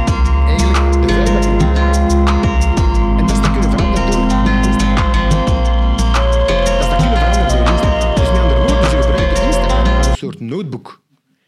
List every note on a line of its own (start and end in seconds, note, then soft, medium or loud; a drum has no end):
0.00 0.13 F3 loud
0.00 1.60 C4 medium
0.00 1.59 F4 medium
0.00 1.26 A#4 loud
0.00 10.15 C6 medium
0.07 0.54 C#2 loud
0.07 2.74 C#3 medium
0.07 2.74 G#3 medium
0.07 0.59 A#3 medium
0.07 2.74 F4 medium
0.07 kick loud
0.07 shaker medium
0.25 shaker soft
0.59 1.04 C#2 medium
0.59 2.27 A#3 medium
0.59 high conga medium
0.59 shaker medium
0.75 clap medium
0.75 shaker medium
0.93 shaker soft
1.08 1.62 G#1 loud
1.08 2.82 F3 loud
1.08 high bongo medium
1.26 2.43 A#4 loud
1.26 high conga medium
1.26 shaker medium
1.43 shaker medium
1.60 2.05 C#2 loud
1.60 4.30 C4 medium
1.60 low conga medium
1.60 shaker soft
1.76 4.28 F4 medium
1.76 high bongo soft
1.94 shaker medium
2.10 2.38 C#2 loud
2.10 shaker medium
2.27 2.77 A#3 medium
2.27 clap medium
2.27 shaker soft
2.43 2.71 C#2 loud
2.43 3.96 A#4 loud
2.43 kick loud
2.43 high bongo medium
2.61 shaker medium
2.77 3.24 G#1 medium
2.77 5.44 A#2 medium
2.77 5.44 G#3 medium
2.77 3.28 A#3 medium
2.77 5.44 C4 medium
2.77 kick loud
2.77 shaker medium
2.95 shaker soft
3.28 3.74 G#1 medium
3.28 5.31 A#3 medium
3.28 high conga medium
3.28 shaker medium
3.45 clap medium
3.45 low conga medium
3.45 shaker medium
3.62 shaker soft
3.78 4.31 D#1 loud
3.78 4.78 F3 loud
3.78 kick medium
3.78 high bongo medium
3.96 6.08 A#4 loud
3.96 high conga medium
3.96 shaker medium
4.12 shaker medium
4.30 4.75 G#1 loud
4.30 4.97 C4 medium
4.30 shaker soft
4.46 6.98 F4 medium
4.46 high conga medium
4.64 high bongo soft
4.64 shaker medium
4.79 5.07 G#1 loud
4.79 5.12 F3 loud
4.79 shaker medium
4.97 6.99 C4 medium
4.97 kick loud
4.97 clap medium
4.97 high conga medium
4.97 shaker soft
5.13 5.41 G#1 loud
5.13 5.52 F3 loud
5.31 5.47 A#3 medium
5.31 low conga loud
5.31 shaker medium
5.47 5.93 A#1 loud
5.47 10.15 C3 medium
5.47 5.98 A#3 medium
5.47 10.15 A#3 medium
5.47 kick loud
5.47 shaker medium
5.65 shaker soft
5.99 6.43 A#1 medium
5.99 7.67 A#3 medium
5.99 high conga medium
5.99 shaker medium
6.15 6.84 C#5 loud
6.15 clap medium
6.15 shaker medium
6.33 shaker soft
6.48 7.01 F1 loud
6.48 9.17 F3 loud
6.48 high bongo medium
6.66 7.83 A#4 loud
6.66 high conga medium
6.66 shaker medium
6.82 7.51 F5 loud
6.82 shaker medium
6.99 7.45 A#1 loud
6.99 9.69 C4 medium
6.99 low conga loud
6.99 shaker soft
7.15 9.68 F4 medium
7.15 high bongo soft
7.34 shaker medium
7.49 7.77 A#1 loud
7.49 8.19 D#5 loud
7.49 shaker medium
7.67 8.16 A#3 medium
7.67 clap medium
7.67 shaker soft
7.83 8.11 A#1 loud
7.83 9.35 A#4 loud
7.83 kick medium
7.83 high bongo medium
8.01 shaker medium
8.17 8.63 A#1 loud
8.17 8.68 A#3 medium
8.17 10.15 C#5 loud
8.17 kick loud
8.17 shaker medium
8.35 shaker soft
8.68 9.13 A#1 medium
8.68 10.15 A#3 medium
8.68 high conga medium
8.68 shaker medium
8.83 clap medium
8.83 low conga medium
8.83 shaker medium
9.02 shaker soft
9.18 9.71 F1 loud
9.18 10.15 F3 loud
9.18 kick medium
9.18 high bongo soft
9.35 10.15 A#4 loud
9.35 high conga medium
9.35 shaker medium
9.52 shaker medium
9.69 10.14 A#1 loud
9.69 10.15 C4 medium
9.69 shaker soft
9.85 10.15 F4 medium
9.85 high conga medium
10.03 high bongo soft
10.03 shaker medium